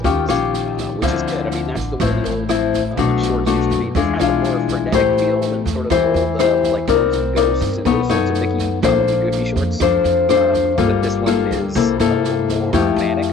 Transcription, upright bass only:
0.04 D#2
0.29 A#1
1.02 D2
1.75 A1
2.00 A1
2.24 A1
2.97 B1
3.71 F#2
3.95 E2
4.19 B1
4.92 A1
5.66 E2
5.90 E2
6.14 E2
6.87 C2
7.61 G2
7.85 B1
8.09 F#2
8.83 A#1
9.56 F2
9.80 F2
10.04 F2
10.78 G1
11.51 D2
11.75 C2
11.99 G2
12.73 F2
12.96 F2

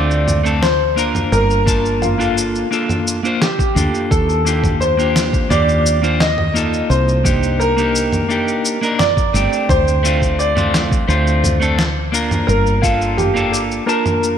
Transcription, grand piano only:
Already playing: D5
0.62 C5
1.32 A#4
2.02 F4
3.42 G4
4.11 A4
4.81 C5
5.50 D5
6.20 D#5
6.90 C5
7.60 A#4
8.99 D5
9.69 C5
10.39 D5
11.08 C5
12.47 A#4
12.82 F4
13.17 G4
13.52 G4
13.87 A#4

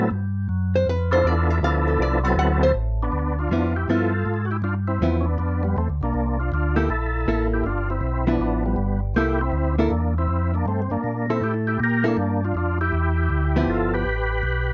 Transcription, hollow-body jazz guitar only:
0.76 C5
0.89 B4
1.13 C5
1.27 D5
1.50 E5
1.64 F5
1.88 A4
2.02 D5
2.25 F5
2.39 F#5
2.63 C5
3.51 F3 B3 E4
3.89 F3 B3 E4
5.02 F3 B3 E4
6.76 A#3 E4 A4
7.28 A#3 E4 A4
8.27 F3 B3 E4
9.16 A#3 E4 A4
9.78 A#3 E4 A4
11.30 E4 A4
12.04 A#3 E4 A4
13.56 F3 B3 E4

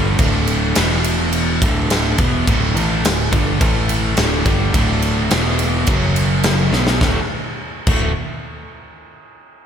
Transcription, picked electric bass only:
Already playing: G1
0.19 D1
0.78 E1
1.62 D1
2.18 E1
2.47 D1
2.75 A1
3.04 D1
3.32 G1
3.62 A1
4.18 D1
4.46 G1
4.74 D1
5.31 E1
5.87 F#1
6.72 B1
7.01 D1
7.87 D1

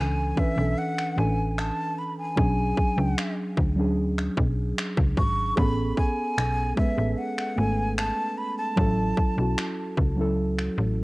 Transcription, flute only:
Already playing: G#5
0.38 E5
0.78 F#5
1.18 G#5
1.51 G#5
1.58 A5
1.99 B5
2.18 G#5
5.18 C#6
5.58 B5
5.98 G#5
6.78 E5
7.18 F#5
7.58 G#5
7.98 A5
8.38 B5
8.58 A5

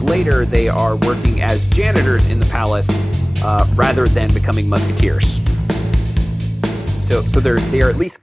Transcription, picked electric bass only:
0.07 A1
0.55 A1
1.25 G1
1.83 G1
1.96 G1
2.42 G1
3.12 F1
3.36 G1
3.71 G1
3.83 G1
4.29 G1
5.00 G1
5.23 A1
5.58 A1
5.70 A1
6.17 A1
6.87 G1
7.11 A1
7.46 A1
7.58 A1

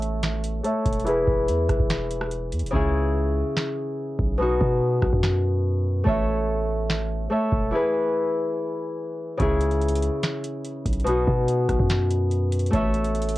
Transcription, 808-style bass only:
Already playing: A1
0.86 E1
1.27 E1
1.48 E2
1.69 E1
1.79 E1
2.52 E2
2.63 E1
2.73 C#2
4.19 B1
4.61 B2
5.02 B1
5.13 F#2
6.07 A1
7.52 E1
9.40 C#2
10.86 B1
11.27 B2
11.69 B1
11.79 F#2
12.73 A1

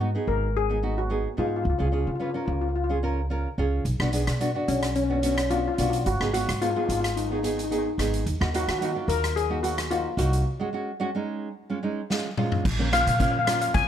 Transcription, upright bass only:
Already playing: G#2
0.27 G#1
1.38 G#2
1.65 C#2
1.80 C#2
2.07 C#3
2.48 C#2
3.58 C#2
3.85 B1
4.00 B1
4.27 B2
4.68 B1
5.78 B1
6.06 G#1
6.21 G#1
6.48 G#2
6.89 G#1
7.98 G#1
8.26 D#2
8.41 D#2
8.68 D#3
9.08 D#2
10.17 C2
12.65 A#1
13.07 A#2
13.75 F2

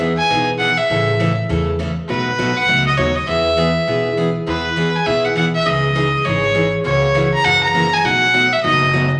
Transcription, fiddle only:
0.17 G#5
0.59 F#5
0.77 E5
2.09 B4
2.57 F#5
2.87 D#5
2.97 C#5
3.16 D#5
3.28 E5
4.47 B4
4.96 G#5
5.06 E5
5.25 F#5
5.37 F#5
5.55 E5
5.66 D#5
6.25 C#5
6.85 C#5
7.34 A#5
7.45 F#5
7.63 A#5
7.94 G#5
8.05 F#5
8.53 E5
8.63 D#5

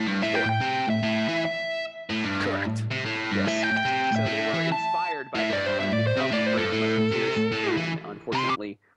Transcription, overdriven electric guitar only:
0.06 G2
0.22 A2
0.46 A2
0.61 C3
0.88 A2
1.03 A2
1.28 E3
2.09 A2
2.24 G2
2.65 A2
2.91 C3
3.05 A2
3.31 G2
3.46 A2
3.71 A2
3.85 C3
4.12 A2
4.26 A2
4.53 E3
5.35 A2
5.50 G2
5.92 A2
6.17 C3
6.31 A2
6.57 G2
6.71 A2
6.97 A2
7.11 C3
7.37 A2
7.52 A2
7.77 E3
8.33 C3

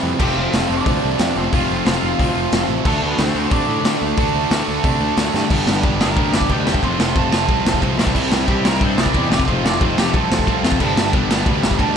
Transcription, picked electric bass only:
0.03 F2
0.20 F1
0.36 F1
0.54 F1
0.70 F1
0.87 D2
1.04 C2
1.20 F2
1.36 F1
1.53 F1
1.71 F1
1.87 F1
2.03 F1
2.20 D2
2.35 F1
2.52 F1
2.69 A1
2.85 D2
3.02 D2
3.18 D2
3.35 D2
3.51 C3
3.68 A2
3.84 D3
4.02 D2
4.18 D2
4.34 D2
4.51 D2
4.68 D2
4.84 C3
5.01 D2
5.17 D2
5.34 G2
5.50 G1
5.68 G1
5.84 G1
6.17 D2
6.35 G1
6.50 D2
6.67 E1
6.83 F1
6.99 F1
7.16 F1
7.48 C2
7.65 F1
7.83 C2
7.98 C2
8.15 C2
8.30 C2
8.48 C2
8.81 G2
8.97 C2
9.15 E2
9.30 F1
9.48 F1
9.64 F1
9.81 F1
10.14 C2
10.30 F1
10.47 C2
10.63 F2
10.80 G1
10.97 G1
11.13 G1
11.47 D2
11.64 G1
11.79 D2

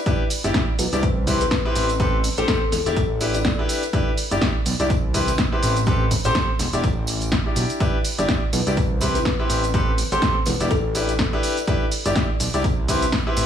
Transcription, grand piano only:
0.06 D4 E4 G4 B4
0.44 D4 E4 G4 D5
0.93 D4 E4 G4 D5
1.27 C4 E4 G4 B4
1.65 C4 E4 G4 B4
2.00 C4 G4 A4 B4
2.38 C4 G4 A4 C5
2.86 D4 E4 G4 D5
3.21 D4 E4 G4 B4
3.59 D4 E4 G4 B4
3.93 D4 E4 G4 B4
4.31 D4 E4 G4 D5
4.80 D4 E4 G4 D5
5.14 C4 E4 G4 B4
5.52 C4 E4 G4 B4
5.87 C4 G4 A4 B4
6.25 C4 G4 A4 C5
6.73 D4 E4 G4 D5
7.46 D4 E4 G4 D5
7.80 D4 E4 G4 B4
8.18 D4 E4 G4 D5
8.67 D4 E4 G4 D5
9.01 C4 E4 G4 B4
9.39 C4 E4 G4 B4
9.74 C4 G4 A4 B4
10.12 C4 G4 A4 C5
10.60 D4 E4 G4 D5
10.95 D4 E4 G4 B4
11.33 D4 E4 G4 B4
11.67 D4 E4 G4 B4
12.06 D4 E4 G4 D5
12.54 D4 E4 G4 D5
12.88 C4 E4 G4 B4
13.27 C4 E4 G4 B4

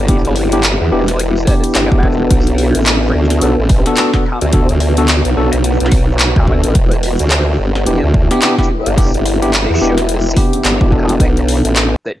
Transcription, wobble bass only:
Already playing: G1
0.25 G1
0.81 E2
0.92 E1
1.75 G1
1.92 E1
2.31 B1
2.75 A1
3.14 D2
3.42 B1
3.59 A1
4.42 D2
4.70 D2
5.25 B1
5.37 B1
5.53 B1
5.81 B1
6.36 D2
6.64 A1
6.75 E1
7.20 D2
7.59 G1
7.87 E1
8.03 D2
8.87 G1
9.15 G1
9.70 E2
9.81 E1
10.64 G1
10.81 E1
11.20 B1
11.64 A1

